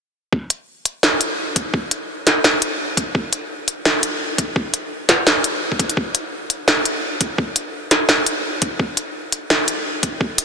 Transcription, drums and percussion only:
0.33 kick loud
0.50 closed hi-hat medium
0.85 closed hi-hat medium
1.03 snare loud
1.21 closed hi-hat medium
1.56 kick loud
1.56 closed hi-hat medium
1.74 kick loud
1.91 closed hi-hat medium
2.27 snare medium
2.27 closed hi-hat medium
2.44 snare loud
2.62 closed hi-hat medium
2.97 kick loud
2.97 closed hi-hat medium
3.15 kick loud
3.33 closed hi-hat medium
3.68 closed hi-hat medium
3.85 snare loud
4.03 closed hi-hat medium
4.38 kick loud
4.38 closed hi-hat medium
4.56 kick loud
4.74 closed hi-hat medium
5.09 kick medium
5.09 snare medium
5.09 closed hi-hat medium
5.27 snare loud
5.44 closed hi-hat medium
5.72 kick medium
5.79 kick loud
5.79 closed hi-hat medium
5.90 closed hi-hat soft
5.97 kick loud
6.15 closed hi-hat medium
6.50 closed hi-hat medium
6.68 snare loud
6.85 closed hi-hat medium
7.21 kick medium
7.21 closed hi-hat medium
7.38 kick loud
7.56 closed hi-hat medium
7.91 snare medium
7.91 closed hi-hat medium
8.09 snare loud
8.26 closed hi-hat medium
8.62 kick medium
8.62 closed hi-hat medium
8.79 kick loud
8.97 closed hi-hat medium
9.32 closed hi-hat medium
9.50 snare loud
9.68 closed hi-hat medium
10.03 kick medium
10.03 closed hi-hat medium
10.21 kick loud
10.38 closed hi-hat medium

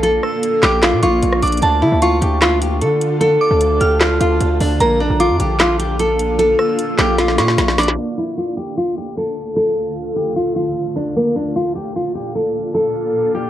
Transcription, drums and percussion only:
0.03 closed hi-hat medium
0.23 cross-stick medium
0.43 closed hi-hat medium
0.63 snare loud
0.63 clap medium
0.63 closed hi-hat medium
0.83 snare loud
0.83 clap loud
0.83 closed hi-hat medium
1.03 closed hi-hat medium
1.22 closed hi-hat medium
1.32 cross-stick medium
1.42 closed hi-hat medium
1.42 open hi-hat medium
1.47 closed hi-hat medium
1.52 closed hi-hat medium
1.57 closed hi-hat medium
1.62 closed hi-hat medium
2.02 closed hi-hat medium
2.22 closed hi-hat medium
2.42 snare loud
2.42 clap loud
2.42 closed hi-hat medium
2.62 closed hi-hat medium
2.81 closed hi-hat medium
3.01 closed hi-hat medium
3.21 closed hi-hat medium
3.61 closed hi-hat medium
3.81 closed hi-hat medium
4.01 snare loud
4.01 clap medium
4.01 closed hi-hat medium
4.21 closed hi-hat medium
4.40 closed hi-hat medium
4.60 open hi-hat medium
4.80 closed hi-hat medium
5.20 closed hi-hat medium
5.40 closed hi-hat medium
5.60 snare loud
5.60 clap loud
5.60 closed hi-hat medium
5.80 closed hi-hat medium
5.99 closed hi-hat medium
6.19 closed hi-hat medium
6.39 closed hi-hat medium
6.59 cross-stick medium
6.79 closed hi-hat medium
6.99 snare loud
6.99 clap medium
6.99 closed hi-hat medium
7.19 snare medium
7.19 closed hi-hat medium
7.28 snare medium
7.38 snare medium
7.38 closed hi-hat medium
7.48 snare medium
7.58 snare medium
7.58 closed hi-hat medium
7.68 snare medium
7.78 snare loud
7.78 closed hi-hat medium
7.78 open hi-hat medium
7.83 closed hi-hat medium
7.88 snare loud
7.88 closed hi-hat medium
7.93 closed hi-hat medium

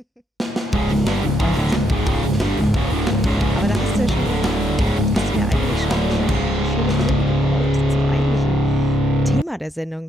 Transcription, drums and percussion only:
0.40 snare medium
0.56 snare medium
0.72 kick loud
0.72 open hi-hat medium
0.89 open hi-hat medium
1.06 snare loud
1.06 open hi-hat medium
1.23 open hi-hat medium
1.40 kick loud
1.56 open hi-hat medium
1.72 snare loud
1.72 open hi-hat medium
1.89 kick loud
1.89 open hi-hat medium
2.06 kick loud
2.06 open hi-hat medium
2.23 open hi-hat medium
2.32 snare soft
2.40 snare loud
2.40 open hi-hat medium
2.57 open hi-hat medium
2.74 kick loud
2.74 open hi-hat medium
2.90 open hi-hat medium
3.06 snare loud
3.06 open hi-hat medium
3.24 kick loud
3.24 open hi-hat medium
3.40 kick loud
3.40 open hi-hat medium
3.58 open hi-hat medium
3.67 snare soft
3.74 snare loud
3.74 open hi-hat medium
3.92 open hi-hat medium
4.09 kick loud
4.26 open hi-hat medium
4.43 snare loud
4.43 open hi-hat loud
4.60 open hi-hat medium
4.79 kick loud
4.79 open hi-hat medium
4.96 open hi-hat medium
5.16 snare loud
5.16 open hi-hat medium
5.34 open hi-hat medium
5.52 kick loud
5.52 open hi-hat medium
5.70 open hi-hat medium
5.90 snare loud
5.90 open hi-hat medium
6.10 snare medium
6.29 kick loud
6.29 crash medium
6.89 snare medium
6.99 snare medium
7.09 kick medium

